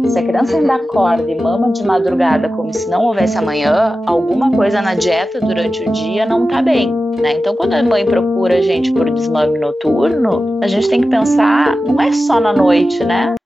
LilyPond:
\new Staff \with { instrumentName = "Felt piano" } { \time 5/4 \key bes \major \tempo 4 = 134 bes4 bes'4 bes8 bes'8 bes4 g'8 c'8 | a4 a'4 a8 a'8 a4 f'8 c'8 | a4 a'4 a8 a'8 a4 f'8 c'8 | bes4 bes'4 bes8 bes'8 bes4 g'8 c'8 |
bes4 bes'4 bes8 bes'8 bes4 g'8 c'8 | d'4 a'8 d'4 bes'8 d'8 f'8 bes4 | }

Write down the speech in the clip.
Se a criança uhum. ainda acorda e mama de madrugada como se não houvesse amanhã, alguma coisa na dieta durante o dia não está bem. Né? Então, quando a mãe procura a gente por desmame noturno, a gente tem que pensar, não é só na noite, né?